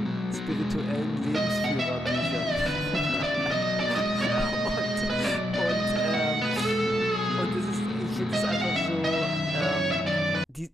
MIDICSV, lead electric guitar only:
0, 0, Header, 1, 2, 480
1, 0, Start_track
1, 0, Tempo, 435098
1, 52, Time_signature, 4, 2, 24, 8
1, 11519, End_track
2, 0, Start_track
2, 0, Title_t, "Lead electric guitar"
2, 0, Program_c, 0, 29
2, 1494, Note_on_c, 0, 75, 86
2, 1809, Note_on_c, 0, 78, 93
2, 1813, Note_off_c, 0, 75, 0
2, 1865, Note_off_c, 0, 78, 0
2, 1975, Note_on_c, 0, 76, 86
2, 2059, Note_off_c, 0, 76, 0
2, 2279, Note_on_c, 0, 76, 93
2, 2786, Note_off_c, 0, 76, 0
2, 2786, Note_on_c, 0, 74, 93
2, 2930, Note_on_c, 0, 71, 91
2, 2949, Note_off_c, 0, 74, 0
2, 3228, Note_off_c, 0, 71, 0
2, 3251, Note_on_c, 0, 76, 86
2, 3561, Note_off_c, 0, 76, 0
2, 3565, Note_on_c, 0, 74, 84
2, 3869, Note_off_c, 0, 74, 0
2, 3873, Note_on_c, 0, 75, 84
2, 4187, Note_off_c, 0, 75, 0
2, 4192, Note_on_c, 0, 74, 81
2, 4353, Note_off_c, 0, 74, 0
2, 4362, Note_on_c, 0, 75, 88
2, 4643, Note_off_c, 0, 75, 0
2, 4656, Note_on_c, 0, 75, 88
2, 5583, Note_off_c, 0, 75, 0
2, 5623, Note_on_c, 0, 71, 84
2, 5784, Note_on_c, 0, 74, 93
2, 5806, Note_off_c, 0, 71, 0
2, 5871, Note_off_c, 0, 74, 0
2, 6109, Note_on_c, 0, 74, 78
2, 6272, Note_off_c, 0, 74, 0
2, 6276, Note_on_c, 0, 75, 85
2, 6569, Note_off_c, 0, 75, 0
2, 6582, Note_on_c, 0, 75, 76
2, 6765, Note_off_c, 0, 75, 0
2, 6768, Note_on_c, 0, 78, 96
2, 7078, Note_on_c, 0, 71, 83
2, 7088, Note_off_c, 0, 78, 0
2, 7249, Note_off_c, 0, 71, 0
2, 7253, Note_on_c, 0, 69, 70
2, 7871, Note_off_c, 0, 69, 0
2, 7871, Note_on_c, 0, 68, 70
2, 8167, Note_off_c, 0, 68, 0
2, 9191, Note_on_c, 0, 75, 90
2, 9398, Note_off_c, 0, 75, 0
2, 9403, Note_on_c, 0, 77, 66
2, 9480, Note_off_c, 0, 77, 0
2, 9504, Note_on_c, 0, 78, 99
2, 9650, Note_off_c, 0, 78, 0
2, 9662, Note_on_c, 0, 76, 97
2, 9745, Note_off_c, 0, 76, 0
2, 9975, Note_on_c, 0, 76, 86
2, 10605, Note_off_c, 0, 76, 0
2, 10609, Note_on_c, 0, 73, 94
2, 10936, Note_off_c, 0, 73, 0
2, 10940, Note_on_c, 0, 76, 94
2, 10995, Note_off_c, 0, 76, 0
2, 11103, Note_on_c, 0, 74, 85
2, 11386, Note_off_c, 0, 74, 0
2, 11415, Note_on_c, 0, 71, 98
2, 11519, Note_off_c, 0, 71, 0
2, 11519, End_track
0, 0, End_of_file